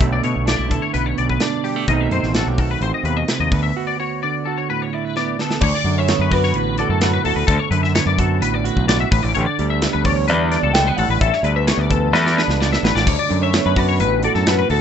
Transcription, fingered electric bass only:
0.00 0.19 B1 loud
0.24 0.34 B2 medium
0.36 0.54 B1 medium
0.59 0.78 B1 medium
0.95 1.13 B1 medium
1.18 1.37 B1 medium
1.88 2.07 B1 loud
2.11 2.20 F#2 medium
2.23 2.42 A1 medium
2.47 2.74 B1 medium
2.81 2.90 A1 medium
3.03 3.23 D#2 medium
3.40 3.49 D#2 medium
3.52 3.70 D2 medium
5.61 5.71 D2 loud
5.84 6.12 F#2 medium
6.19 6.54 F#2 medium
6.54 6.82 A1 medium
6.89 7.17 F#2 medium
7.25 7.34 D2 medium
7.35 7.45 D2 medium
7.48 7.57 D2 loud
7.71 7.99 F#2 medium
8.06 8.42 F#2 medium
8.42 8.69 A1 medium
8.76 9.04 B1 medium
9.12 9.21 A1 medium
9.24 9.33 A1 medium
9.37 9.45 A1 loud
9.59 9.86 D2 medium
9.95 10.29 D2 medium
10.29 10.56 E2 medium
10.63 10.90 C#2 medium
10.98 11.07 A1 medium
11.08 11.18 A1 medium
11.21 11.30 A1 loud
11.43 11.71 D2 medium
11.78 12.13 D2 medium
12.13 12.41 E2 loud
12.48 12.76 C#2 medium
12.83 12.92 A1 loud
12.95 13.04 A1 medium
13.07 13.16 D2 loud
13.31 13.58 F#2 medium
13.66 14.01 F#2 medium
13.99 14.27 A1 medium
14.35 14.62 F#2 medium
14.70 14.79 D2 medium

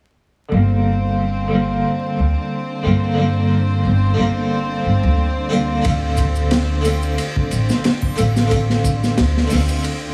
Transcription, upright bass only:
0.52 1.82 G1 medium
2.18 2.34 D2 medium
2.85 3.82 G2 medium
3.85 4.15 G1 medium
4.18 4.82 G1 medium
4.85 5.01 G1 medium
5.03 5.82 D2 medium
5.85 7.15 D2 medium
7.52 7.68 A1 medium
8.18 9.15 A1 medium
9.19 9.48 D2 medium
9.52 10.13 D2 medium

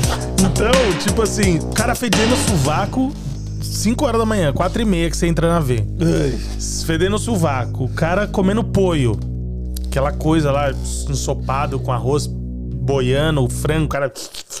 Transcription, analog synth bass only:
0.03 0.19 B1 loud
0.21 0.37 B1 medium
0.38 0.54 F#1 medium
0.56 0.72 B1 loud
0.73 0.89 B1 medium
1.08 1.40 B1 medium
1.43 1.75 B1 loud
1.78 1.94 B1 medium
2.13 2.45 F#1 loud
2.48 2.80 F#1 medium
2.83 8.37 G#1 medium
8.41 13.93 B1 medium

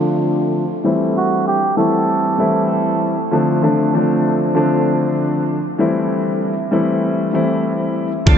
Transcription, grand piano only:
0.00 0.62 D3 medium
0.00 0.62 F3 medium
0.00 0.62 A3 medium
0.00 0.62 C4 medium
0.00 0.63 D4 loud
0.84 1.58 E3 medium
0.84 1.58 G3 medium
0.84 1.58 A3 medium
0.84 1.58 C4 medium
0.84 1.59 E4 medium
1.76 2.35 E3 medium
1.76 2.35 G3 medium
1.76 2.35 A3 medium
1.76 2.36 C4 medium
1.76 2.36 E4 medium
2.38 3.12 E3 medium
2.38 3.12 G3 medium
2.38 3.12 A3 medium
2.38 3.13 C4 medium
2.38 3.13 E4 loud
3.31 3.61 D3 medium
3.31 3.61 F3 medium
3.31 3.61 A3 medium
3.31 3.62 C4 medium
3.31 3.62 D4 loud
3.62 3.92 D3 medium
3.62 3.92 F3 medium
3.62 3.92 A3 medium
3.62 3.92 C4 medium
3.62 3.93 D4 loud
3.93 4.52 D3 medium
3.93 4.52 F3 medium
3.93 4.52 A3 medium
3.93 4.52 C4 medium
3.93 4.53 D4 loud
4.55 5.56 D3 medium
4.55 5.57 F3 medium
4.55 5.57 A3 medium
4.55 5.57 C4 medium
4.55 5.57 D4 loud
5.78 6.52 E3 medium
5.78 6.52 G3 medium
5.78 6.53 A3 medium
5.78 6.53 C4 medium
5.78 6.53 E4 medium
6.71 7.30 E3 medium
6.71 7.30 G3 medium
6.71 7.30 A3 medium
6.71 7.31 C4 medium
6.71 7.31 E4 loud
7.33 8.07 E3 medium
7.33 8.07 G3 medium
7.33 8.07 A3 medium
7.33 8.08 C4 medium
7.33 8.08 E4 loud
8.26 8.38 D3 loud
8.26 8.38 F3 medium
8.26 8.38 A3 medium
8.26 8.38 C4 medium
8.26 8.38 D4 loud

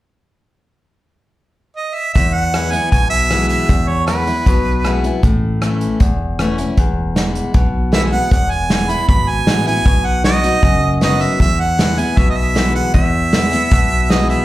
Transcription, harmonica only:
1.77 1.97 D#5 medium
1.95 2.14 E5 medium
2.14 2.35 E5 medium
2.34 2.73 F#5 medium
2.72 2.91 G#5 medium
2.92 3.10 G#5 medium
3.10 3.47 E5 loud
3.49 3.90 E5 medium
3.88 4.06 C#5 medium
4.07 4.99 B4 medium
7.94 8.02 E5 medium
8.13 8.30 F#5 medium
8.32 8.53 F#5 medium
8.51 8.91 G#5 medium
8.90 9.09 B5 medium
9.09 9.31 B5 medium
9.29 9.67 G#5 medium
9.68 10.07 G#5 medium
10.06 10.24 F#5 medium
10.25 10.98 D#5 medium
11.03 11.23 D#5 medium
11.22 11.41 E5 medium
11.41 11.62 E5 medium
11.60 12.01 F#5 medium
11.99 12.19 G#5 medium
12.18 12.29 E5 medium
12.30 12.39 D#5 medium
12.37 12.75 E5 medium
12.75 12.93 F#5 medium
12.94 14.12 E5 medium
14.11 14.29 D#5 medium
14.30 14.45 E5 medium

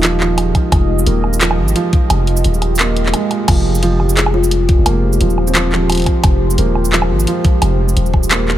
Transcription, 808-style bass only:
0.00 0.54 D#1 medium
0.72 1.06 F1 loud
1.07 1.60 D#1 medium
1.59 1.75 G#1 medium
2.10 2.44 F1 loud
2.45 3.14 D#1 medium
3.48 4.77 F1 loud
4.79 4.86 F1 medium
4.86 5.20 F1 loud
5.21 6.06 D#1 medium
6.24 6.58 F1 loud
6.58 7.12 D#1 medium
7.10 7.26 G#1 medium
7.62 7.96 F1 loud
7.97 8.57 D#1 medium

